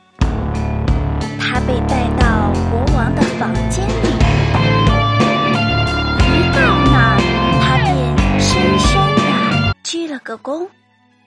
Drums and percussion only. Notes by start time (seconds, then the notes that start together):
0.22 kick, closed hi-hat
0.55 closed hi-hat
0.88 kick, closed hi-hat
1.21 closed hi-hat
1.55 closed hi-hat
1.88 closed hi-hat
2.21 kick, closed hi-hat
2.54 closed hi-hat
2.87 kick, closed hi-hat
3.21 snare, closed hi-hat
3.55 closed hi-hat
3.88 snare
4.03 snare
4.20 kick, crash
4.53 closed hi-hat
4.86 kick, closed hi-hat
5.20 snare, closed hi-hat
5.53 closed hi-hat
5.87 closed hi-hat
6.20 kick, closed hi-hat
6.53 closed hi-hat
6.85 kick, closed hi-hat
7.18 snare, closed hi-hat
7.52 closed hi-hat
7.85 closed hi-hat
8.18 kick, closed hi-hat
8.51 closed hi-hat
8.85 kick, closed hi-hat
9.17 snare, closed hi-hat
9.51 closed hi-hat